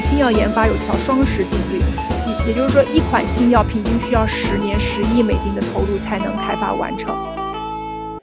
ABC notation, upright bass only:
X:1
M:4/4
L:1/8
Q:"Swing" 1/4=205
K:Amix
V:1 name="Upright bass" clef=bass
D,, z C,, z B,,, z _B,,, z | A,,, z B,,, z C,, z E,, z | A,, z G,, z F,, z E,, z | A,,, z B,,, z A,,, z G,,, z |
A,,, z B,,, z C,, z B,,, A,,,- | A,,,8- | A,,,8 |]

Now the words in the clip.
新药研发有条双十定律，即也就是说，一款新药平均需要十年十亿美金的投入才能开发完成。